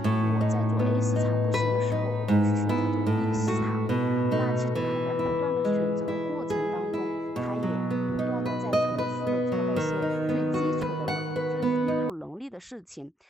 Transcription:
\new Staff \with { instrumentName = "Nylon-string guitar" } { \time 3/4 \key e \major \tempo 4 = 75 << { r2 b'4 | r8 e'8 r8 fis'8 r8 dis'8 | r2 gis'4 | \key b \major r4 \tuplet 3/2 { r4 dis''8 } r4 |
r4 \tuplet 3/2 { r4 fis''8 } r4 | } \\ { a,8 dis'8 b8 dis'4 dis'8 | gis,8 b8 a,8 a8 b,8 a8 | e8 e'8 gis8 e'4 e'8 | \tuplet 3/2 { b,8 fis8 b8 dis'8 b'4 b'8 b8 fis8 } |
\tuplet 3/2 { dis8 dis'8 b8 fis'8 b'4 b'8 b8 dis'8 } | } >> }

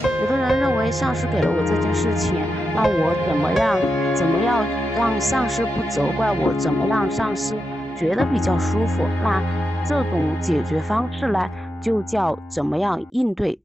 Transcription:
<<
  \new Staff \with { instrumentName = "Grand piano" } { \time 4/4 \key f \minor \tempo 4 = 55 c''8 c''4 bes'4. c''8. des''16~ | des''2. r4 | <ees' f' aes'>1 | }
  \new Staff \with { instrumentName = "Grand piano" } { \clef bass \time 4/4 \key f \minor r4. <f aes ees'>8 r2 | <des aes f'>4. r4 <des aes f'>8 r4 | f,1 | }
  \new Staff \with { instrumentName = "String section" } { \clef bass \time 4/4 \key f \minor << { <aes f'>1~ | <aes f'>1 | <f c' ees' aes'>1 | } \\ { <f, ees>1 | <des, des>1 | r1 | } >> }
>>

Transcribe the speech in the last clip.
有的人认为上司给了我这件事情，那我怎么样？怎么样让上司不责怪我？怎么让上司觉得比较舒服？那这种解决方式呢，就叫怎么样应对？